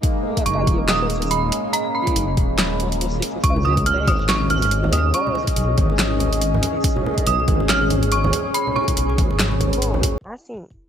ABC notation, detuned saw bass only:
X:1
M:4/4
L:1/8
Q:"Swing 16ths" 1/4=141
K:C#mix
V:1 name="Detuned saw bass" clef=bass
z2 F,,, D,,,4 z | z2 F,,, D,,,4 z | C,,3 G,,,4 D,, | z2 B,,, G,,,4 z |
z2 B,,, G,,,4 z | z2 B,,, G,,,4 z |]